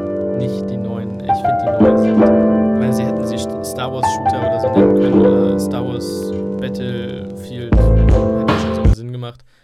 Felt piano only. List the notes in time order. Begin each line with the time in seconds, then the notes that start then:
Already playing: G3 D4 F4 A4 B4 D5 E5
1.29 G5
1.44 F5
1.67 D5
1.80 A3 E4 G4 B4
1.85 C5
2.17 A3 E4 G4 B4
2.22 D5
4.03 A5
4.26 G5
4.42 E5
4.63 C5
4.76 G3 D4 F4 A4
4.80 B4
5.12 G3 D4 F4 A4
5.17 A#4
5.24 B4
7.72 A3 E4 G4 B4
7.77 C5
8.08 A3 E4 G4 B4
8.13 C5